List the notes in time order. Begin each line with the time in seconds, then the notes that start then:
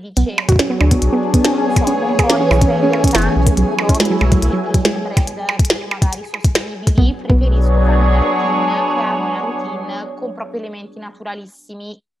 0.17 B1 F#3 B3 G#4 G#5, closed hi-hat
0.30 B3
0.38 percussion blips
0.45 F#4 G#4, kick, closed hi-hat
0.52 D4, kick
0.56 C#4, kick, snare, closed hi-hat
0.70 B3
0.79 D2 D4 C#5, percussion blips
0.91 B3, kick, closed hi-hat
1.02 B1, closed hi-hat
1.13 B3
1.34 B3, kick, closed hi-hat
1.45 D4, snare, closed hi-hat
1.76 kick, closed hi-hat, percussion blips
1.87 E3 C#4, closed hi-hat
2.08 C#4
2.19 G#4, kick, closed hi-hat, percussion blips
2.30 C#4, snare, closed hi-hat
2.40 C#4
2.51 B1 E4, percussion blips
2.61 C#4, kick, closed hi-hat
2.83 C#4
2.93 percussion blips
3.04 C#4, kick, closed hi-hat
3.08 closed hi-hat
3.11 E4, snare, closed hi-hat
3.15 F#1, closed hi-hat, percussion blips
3.18 closed hi-hat
3.22 closed hi-hat
3.36 B1
3.47 kick, closed hi-hat
3.57 B1 F#3, closed hi-hat
3.70 E4
3.79 percussion blips
3.89 C#4, kick, closed hi-hat
3.95 closed hi-hat
4.00 G#3, snare, closed hi-hat
4.05 closed hi-hat
4.10 F#3
4.21 B1 G#3, percussion blips
4.32 F#3, kick, closed hi-hat
4.42 B1, closed hi-hat
4.53 F#3
4.74 F#3, kick, closed hi-hat
4.85 G#3, snare, closed hi-hat
5.17 kick, closed hi-hat, percussion blips
5.27 closed hi-hat
5.49 percussion blips
5.59 kick, closed hi-hat
5.65 closed hi-hat
5.70 snare
5.91 percussion blips
6.02 kick, closed hi-hat
6.13 closed hi-hat
6.34 percussion blips
6.44 kick, closed hi-hat
6.55 snare, closed hi-hat, percussion blips
6.87 kick, closed hi-hat
6.98 B1 F#3 B3, kick
7.04 B3
7.11 D4
7.17 G#4
7.23 C#5
7.30 B1 B3, kick